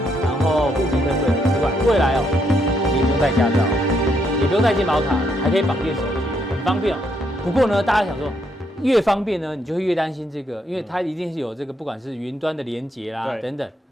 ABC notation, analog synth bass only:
X:1
M:4/4
L:1/16
Q:1/4=86
K:Gphr
V:1 name="Analog synth bass" clef=bass
G,,, F,, G,, B,,, B,,, D,, G,,, F,, G,, B,,, B,,, D,, G,,, F,, G,, B,,, | B,,, D,, G,,, F,, G,, B,,, B,,, D,, G,,, F,, G,, B,,, B,,, D,, G,,, F,, | G,, B,,, B,,, D,, G,,, F,, G,, B,,, B,,, D,, G,,, F,, G,, B,,, B,,, D,, | G,,, F,, G,, B,,, B,,, D,, G,,, F,, G,, B,,, D,, B,,, F,, F,, G,, G,,, |]